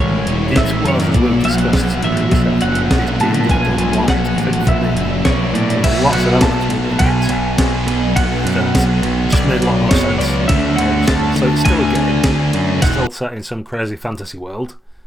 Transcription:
Already playing: picked electric bass A1, distorted electric guitar A2 E3 G#3, clean electric guitar C#5
0.26 picked electric bass E1, distorted electric guitar E4, closed hi-hat
0.56 picked electric bass A1, distorted electric guitar C#4, clean electric guitar E5, kick, snare, closed hi-hat
0.84 picked electric bass F#2, distorted electric guitar E3, closed hi-hat
0.88 clean electric guitar D5
1.00 closed hi-hat
1.14 picked electric bass B1, distorted electric guitar B2, kick, closed hi-hat
1.43 picked electric bass B1, distorted electric guitar F#3, clean electric guitar F#5, closed hi-hat
1.58 closed hi-hat
1.72 picked electric bass B1, distorted electric guitar F#3, kick, snare, closed hi-hat
2.02 picked electric bass A1, distorted electric guitar B2, clean electric guitar E5, closed hi-hat
2.17 closed hi-hat
2.31 picked electric bass B1, distorted electric guitar F#3, kick, closed hi-hat
2.61 picked electric bass F#1, distorted electric guitar D4, clean electric guitar F#5, closed hi-hat
2.75 closed hi-hat
2.90 picked electric bass B1, distorted electric guitar B3, kick, snare, closed hi-hat
3.20 picked electric bass A2, distorted electric guitar B2, clean electric guitar A5, closed hi-hat
3.34 closed hi-hat
3.48 picked electric bass B1, distorted electric guitar B2, clean electric guitar G#5, kick, closed hi-hat
3.77 picked electric bass B1, distorted electric guitar F#3, closed hi-hat
3.93 closed hi-hat
4.07 picked electric bass B1, distorted electric guitar F#3, clean electric guitar F#5, kick, snare, closed hi-hat
4.36 picked electric bass A1, distorted electric guitar B2, closed hi-hat
4.53 closed hi-hat
4.66 picked electric bass B1, distorted electric guitar F#3, clean electric guitar E5, kick, closed hi-hat
4.95 picked electric bass F#1, distorted electric guitar D4, closed hi-hat
5.25 picked electric bass B1, distorted electric guitar B3, clean electric guitar C#5 D5, kick, snare, closed hi-hat
5.53 picked electric bass A2, distorted electric guitar B2, clean electric guitar D5, closed hi-hat
5.70 closed hi-hat
5.83 picked electric bass B1, distorted electric guitar B2 F#3 B3, clean electric guitar E5, kick, crash, ride
6.12 picked electric bass B1, distorted electric guitar F#3 B3, clean electric guitar F#5, ride
6.41 picked electric bass B1, distorted electric guitar B2 F#3 B3, clean electric guitar A5, kick, snare, ride
6.69 picked electric bass B1, distorted electric guitar F#3 B3, ride
6.99 picked electric bass B1, clean electric guitar G#5, kick, ride
7.29 picked electric bass B1, ride
7.57 picked electric bass B1, distorted electric guitar B2 F#3 B3, kick, snare, ride
7.86 picked electric bass B1, distorted electric guitar F#3 B3, ride
8.16 picked electric bass B1, distorted electric guitar B2 F#3 B3, clean electric guitar F#5, kick, ride
8.45 picked electric bass F#2, distorted electric guitar F#3 B3, ride
8.74 picked electric bass B1, distorted electric guitar B2 F#3 B3, kick, snare, ride
9.02 picked electric bass B1, distorted electric guitar F#3 B3, ride
9.32 picked electric bass B1, clean electric guitar D5, kick, ride
9.61 picked electric bass B1, ride
9.89 picked electric bass F#1, distorted electric guitar B2 F#3 B3, clean electric guitar C#5, kick, snare, ride
10.18 picked electric bass C#2, distorted electric guitar F#3 B3, clean electric guitar D5, ride
10.48 picked electric bass D2, distorted electric guitar D3 A3 D4, clean electric guitar E5, kick, ride
10.76 picked electric bass D2, distorted electric guitar D4, clean electric guitar F#5, ride
10.80 distorted electric guitar A3
11.06 picked electric bass D2, distorted electric guitar D3 A3 D4, clean electric guitar A5, kick, snare, ride
11.36 picked electric bass D2, distorted electric guitar A3 D4, ride
11.65 picked electric bass D2, clean electric guitar G#5, kick, ride
11.95 picked electric bass D2, snare, ride
12.23 picked electric bass D2, distorted electric guitar D3 A3 D4, kick, snare, ride
12.53 picked electric bass F#2, distorted electric guitar A3 D4, ride
12.82 picked electric bass E1, distorted electric guitar E2 B2 E3, clean electric guitar F#5, kick, ride

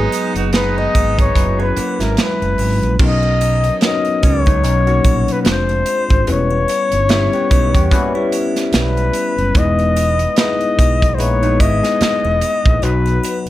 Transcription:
Already playing: tine electric piano F#3 B3 D#4 G#4, horn section G#3 B3 D#4
0.12 closed hi-hat, triangle
0.36 fingered electric bass F#1, horn section B3 D#4 F#4, closed hi-hat, muted triangle
0.53 horn section G#3 B3 D#4, flugelhorn B4, snare, closed hi-hat, muted triangle
0.78 flugelhorn D#5, muted triangle
0.95 fingered electric bass G#1, kick, closed hi-hat, triangle
1.19 flugelhorn C#5, kick, closed hi-hat, muted triangle
1.35 fingered electric bass F#1, tine electric piano F#3 C#4 E4 B4, kick, closed hi-hat, muted triangle
1.59 clean electric guitar B3 G#4, flugelhorn B4, muted triangle
1.76 clean electric guitar A#3 F#4, muted fingered electric bass stroke, closed hi-hat, triangle
2.00 fingered electric bass G#1, clean electric guitar G#3 E4, flugelhorn A#4, snare, closed hi-hat, muted triangle
2.17 snare, closed hi-hat, muted triangle
2.21 flugelhorn B4
2.42 fingered electric bass F#1, closed hi-hat, muted triangle
2.58 fingered electric bass G#1, open hi-hat, triangle
2.82 fingered electric bass A#1, closed hi-hat, muted triangle
2.99 fingered electric bass B1, tine electric piano F#3 B3 C#4 D#4 A#4, flugelhorn D#5, kick, crash, muted triangle
3.23 muted triangle
3.41 closed hi-hat, triangle
3.64 closed hi-hat, muted triangle
3.81 tine electric piano F#3 B3 C#4 D#4 A#4, flugelhorn D#5, snare, closed hi-hat, muted triangle
4.05 closed hi-hat, muted triangle
4.23 fingered electric bass C#2, clean electric guitar C#4, flugelhorn C#5, kick, closed hi-hat, triangle
4.46 clean electric guitar F#3 D#4, kick, closed hi-hat, muted triangle
4.63 fingered electric bass B1, tine electric piano B2 F#3 C#4 D#4 C#5, closed hi-hat, muted triangle
4.87 clean electric guitar A#3 F#4, closed hi-hat, muted triangle
5.04 fingered electric bass A#1, kick, closed hi-hat, triangle
5.28 closed hi-hat, muted triangle
5.32 flugelhorn B4
5.42 tine electric piano G#3 C4 D4 F4, flugelhorn B4, closed hi-hat
5.46 fingered electric bass F1, tine electric piano B4, flugelhorn C5, snare, muted triangle
5.52 tine electric piano C5
5.69 closed hi-hat, muted triangle
5.86 closed hi-hat, triangle
6.10 fingered electric bass G#1, kick, closed hi-hat, muted triangle
6.27 fingered electric bass E1, tine electric piano G3 B3 C#4 E4 B4, closed hi-hat, muted triangle
6.31 flugelhorn C#5
6.51 muted triangle
6.68 closed hi-hat, triangle
6.92 fingered electric bass G1, closed hi-hat, muted triangle
7.09 tine electric piano G3 B3 C#4 E4 G4, clean electric guitar G3 E4, snare, closed hi-hat, muted triangle
7.33 clean electric guitar B3 G4, closed hi-hat, muted triangle
7.51 fingered electric bass B1, clean electric guitar D#4 B4, kick, closed hi-hat, triangle
7.74 fingered electric bass E2, clean electric guitar B3 G4, kick, closed hi-hat, muted triangle
7.91 tine electric piano G3 B3 C#4 E4 B4, clean electric guitar A#3 F#4, kick, closed hi-hat, muted triangle
8.15 clean electric guitar G3 E4, muted triangle
8.32 closed hi-hat, triangle
8.56 snare, closed hi-hat, muted triangle
8.73 fingered electric bass B1, flugelhorn B4, snare, closed hi-hat, muted triangle
8.97 closed hi-hat, muted triangle
9.13 closed hi-hat, triangle
9.38 fingered electric bass F#1, closed hi-hat, muted triangle
9.55 fingered electric bass E1, tine electric piano G#3 B3 D#4 E4 B4, flugelhorn D#5, kick, closed hi-hat, muted triangle
9.79 closed hi-hat, muted triangle
9.96 closed hi-hat, triangle
10.19 closed hi-hat, muted triangle
10.36 tine electric piano G#3 B3 D#4 E4 B4, flugelhorn D#5, snare, closed hi-hat, muted triangle
10.61 closed hi-hat, muted triangle
10.79 fingered electric bass B1, kick, closed hi-hat, triangle
11.02 kick, closed hi-hat, muted triangle
11.14 tine electric piano G#3, flugelhorn C5
11.19 fingered electric bass A#1, tine electric piano B3 D#4 E4 B4, flugelhorn C#5, closed hi-hat, muted triangle
11.43 clean electric guitar F#3 D#4, closed hi-hat, muted triangle
11.60 fingered electric bass G#1, clean electric guitar G#3 E4, flugelhorn D#5, kick, closed hi-hat, triangle
11.83 clean electric guitar B3 G#4, snare, closed hi-hat, muted triangle
12.01 muted fingered electric bass stroke, snare, closed hi-hat, muted triangle
12.25 fingered electric bass E1, muted triangle
12.41 closed hi-hat, triangle
12.66 fingered electric bass A#1, kick, closed hi-hat, muted triangle
12.82 fingered electric bass B1, tine electric piano F#3 B3 D#4 F#4 B4, flugelhorn B4, closed hi-hat, muted triangle
13.06 closed hi-hat, muted triangle
13.23 closed hi-hat, triangle

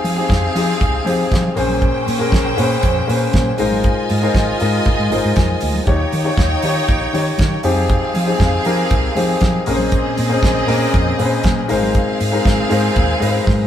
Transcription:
Already playing: grand piano F3 C4 D#4 G4 G#4, string section C4 G#4 F5
0.04 fingered electric bass F3, open hi-hat, muted conga
0.16 grand piano F3 C4 D#4 G4 G#4
0.29 fingered electric bass F2, kick, snare, closed hi-hat, high conga
0.55 grand piano F3 C4 D#4 G4 G#4, fingered electric bass F3, open hi-hat
0.81 fingered electric bass C2, kick, closed hi-hat
1.05 grand piano F3 C4 D#4 G4 G#4, fingered electric bass F3, open hi-hat, muted conga, low conga
1.31 fingered electric bass F3, kick, snare, closed hi-hat, high conga
1.55 fingered electric bass A#1, grand piano A#2 A#3 C#4 G#4 C5, string section C#4 C5 G5, open hi-hat
1.69 high conga
1.82 kick, closed hi-hat
2.07 fingered electric bass A#2, open hi-hat, muted conga
2.18 grand piano A#2 A#3 C#4 G#4 A#4
2.32 fingered electric bass A#1, kick, snare, closed hi-hat, high conga
2.57 grand piano A#2 A#3 C#4 G#4 B4, fingered electric bass A#2, open hi-hat
2.64 grand piano C5
2.83 fingered electric bass F2, kick, closed hi-hat
3.07 grand piano A#2 A#3 C#4 G#4 B4, fingered electric bass A#2, open hi-hat, muted conga
3.14 grand piano C5
3.33 fingered electric bass A#2, kick, snare, closed hi-hat, high conga
3.58 fingered electric bass G#1, grand piano G#3 D#4 F4 A#4 C5, string section F4 D#5 G#5, open hi-hat
3.71 high conga
3.84 kick, closed hi-hat
4.09 fingered electric bass G#2, open hi-hat, muted conga
4.22 grand piano G#3 D#4 F4 A#4 C5
4.34 fingered electric bass G#1, kick, snare, closed hi-hat, high conga
4.60 fingered electric bass G#2, grand piano G#3 D#4 F4 A#4 D#5, open hi-hat
4.85 fingered electric bass G#1, kick, closed hi-hat, low conga
4.99 fingered electric bass G#2
5.10 fingered electric bass G#1, grand piano G#3 D#4 F4 A#4 C5, open hi-hat, muted conga, low conga
5.25 fingered electric bass G#2
5.36 fingered electric bass F2, kick, snare, closed hi-hat, high conga
5.61 fingered electric bass D2, open hi-hat
5.74 high conga
5.86 fingered electric bass D#2, grand piano D#3 D#4 F4 G4 C#5, string section D#4 C#5 G5, kick, closed hi-hat
6.12 fingered electric bass D#3, open hi-hat, muted conga
6.24 grand piano D#3 D#4 F4 G4 C#5
6.37 fingered electric bass D#2, kick, snare, closed hi-hat, high conga
6.62 grand piano D#3 D#4 F4 G4 C#5, fingered electric bass D#3, open hi-hat
6.88 fingered electric bass A#1, kick, closed hi-hat, muted conga
7.13 grand piano D#3 D#4 F4 G4 C#5, fingered electric bass D#3, open hi-hat, muted conga
7.38 fingered electric bass D#3, kick, snare, closed hi-hat, high conga
7.63 fingered electric bass F2, grand piano F3 C4 D#4 G4 G#4, string section C4 G#4 F5, open hi-hat
7.75 high conga
7.89 kick, closed hi-hat
8.14 fingered electric bass F3, open hi-hat, muted conga
8.26 grand piano F3 C4 D#4 G4 G#4
8.39 fingered electric bass F2, kick, snare, closed hi-hat, high conga
8.65 grand piano F3 C4 D#4 G4 A#4, fingered electric bass F3, open hi-hat
8.90 fingered electric bass C2, kick, closed hi-hat, muted conga
9.15 grand piano F3 C4 D#4 G4 G#4, fingered electric bass F3, open hi-hat, muted conga, low conga
9.41 fingered electric bass F3, kick, snare, closed hi-hat, high conga
9.66 fingered electric bass A#1, grand piano A#2 A#3 C#4 G#4 A#4, string section C4 G#4 D#5, open hi-hat
9.74 grand piano C5
9.79 high conga
9.92 kick, closed hi-hat
10.17 fingered electric bass A#2, open hi-hat, muted conga
10.29 grand piano A#2 A#3 C#4 G#4 C5
10.43 fingered electric bass A#1, kick, snare, closed hi-hat, high conga
10.67 grand piano A#2 A#3 C4 G#4 A#4, fingered electric bass A#2, open hi-hat
10.73 grand piano C#4
10.94 fingered electric bass F2, kick, closed hi-hat, muted conga
11.18 grand piano A#2 A#3 C#4 G#4 B4, fingered electric bass A#2, open hi-hat, muted conga
11.25 grand piano C5
11.43 fingered electric bass A#2, kick, snare, closed hi-hat, high conga
11.68 fingered electric bass G#1, grand piano G#3 D#4 F4 A#4 C5, string section C4 G#4 F5, open hi-hat
11.82 high conga
11.95 kick, closed hi-hat
12.20 fingered electric bass G#2, open hi-hat, muted conga
12.32 grand piano G#3 D#4 F4 A#4 C5
12.45 fingered electric bass G#1, kick, snare, closed hi-hat, high conga
12.69 fingered electric bass G#2, grand piano G#3 D#4 F4 A#4 C5, open hi-hat
12.95 fingered electric bass D#2, kick, closed hi-hat, low conga
13.20 fingered electric bass G#2, grand piano G#3 D#4 F4 A#4 B4, open hi-hat, muted conga, low conga
13.28 grand piano C5
13.46 fingered electric bass G#2, kick, snare, high conga

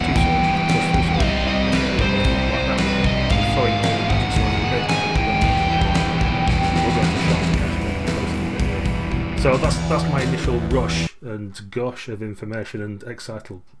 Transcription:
Already playing: picked electric bass E1, distorted electric guitar E2 B2 E3 G3 B3 E4, overdriven electric guitar E2 B2 E3, lead electric guitar F#5
0.14 picked electric bass D#2, distorted electric guitar E2 B2 E3 G3 B3 E4, lead electric guitar G5, kick, crash
0.41 distorted electric guitar E2 B2 E3 G3 B3 E4, snare
0.57 lead electric guitar G5
0.69 distorted electric guitar E2 B2 E3 G3 B3 E4, snare, crash
0.94 picked electric bass E1, distorted electric guitar E2 B2 E3 G3 B3 E4, kick
1.08 lead electric guitar D#5
1.20 picked electric bass C2, distorted electric guitar C3 G3 C4 D#4, kick, crash
1.46 distorted electric guitar C3 G3 C4 D#4, lead electric guitar D#5
1.72 distorted electric guitar C3 G3 C4 D#4, lead electric guitar B4, snare, crash
1.99 picked electric bass G2, distorted electric guitar C3 G3 C4 D#4, lead electric guitar C5, kick
2.24 picked electric bass C2, distorted electric guitar C3 G3 C4 D#4, kick, crash
2.52 distorted electric guitar C3 G3 C4 D#4
2.77 distorted electric guitar C3 G3 C4 D#4, lead electric guitar B4, snare, crash
3.04 picked electric bass C2, distorted electric guitar C3 G3 C4 D#4, lead electric guitar D#5, kick
3.29 picked electric bass G#1, distorted electric guitar G#2 D#3 G#3 B3 D#4, lead electric guitar F5, kick, crash
3.58 distorted electric guitar G#2 D#3 G#3 B3 D#4
3.83 distorted electric guitar G#2 D#3 G#3 B3 D#4, snare, crash
4.09 picked electric bass G#1, distorted electric guitar G#2 D#3 G#3 B3 D#4, lead electric guitar F#5, kick
4.36 picked electric bass F1, distorted electric guitar G#2 D#3 G#3 B3 D#4, kick, crash
4.63 distorted electric guitar G#2 D#3 G#3 B3 D#4
4.88 distorted electric guitar G#2 D#3 G#3 B3 D#4, lead electric guitar G#5, snare, crash
5.15 picked electric bass G#1, distorted electric guitar G#2 D#3 G#3 B3 D#4, lead electric guitar G5, kick
5.40 picked electric bass E1, overdriven electric guitar E2 B2, distorted electric guitar E2 B2 E3 G3 B3 E4, kick, crash
5.56 snare
5.69 distorted electric guitar E2 B2 E3 G3 B3 E4
5.81 kick
5.93 distorted electric guitar E2 B2 E3 G3 B3 E4, snare, crash
6.20 picked electric bass B1, distorted electric guitar E2 B2 E3 G3 B3 E4, kick
6.47 picked electric bass E1, distorted electric guitar E2 B2 E3 G3 B3 E4, kick, snare
6.63 snare
6.72 distorted electric guitar E2 B2 E3 G3 B3 E4, snare
6.89 snare
6.99 distorted electric guitar E2 B2 E3 G3 B3 E4, snare
7.16 snare
7.25 picked electric bass E1, distorted electric guitar E2 B2 E3 G3 B3 E4, snare
7.42 snare
7.51 picked electric bass E1, distorted electric guitar E3 G3 B3 E4, clean electric guitar E3 G3 B3 E4, kick, open hi-hat
7.77 clean electric guitar G3 B3 E4
7.81 open hi-hat
8.04 clean electric guitar E3 G3 B3 E4, snare, open hi-hat
8.31 clean electric guitar G3 B3 E4, open hi-hat
8.58 picked electric bass E1, distorted electric guitar E3 G3 B3 E4, kick, open hi-hat
8.85 picked electric bass E1, kick, open hi-hat
9.10 picked electric bass E1, clean electric guitar E3 G3 B3 E4, kick
9.36 picked electric bass B1, clean electric guitar G3 B3 E4, kick
9.53 snare
9.61 picked electric bass E2, clean electric guitar E3 G3 B3 E4, kick, crash
9.88 clean electric guitar G3 B3 E4, open hi-hat
10.15 clean electric guitar E3 G3 B3 E4, open hi-hat
10.19 snare
10.44 picked electric bass E2, kick, open hi-hat
10.71 picked electric bass E2, kick, open hi-hat
10.96 clean electric guitar G3 B3 E4, open hi-hat

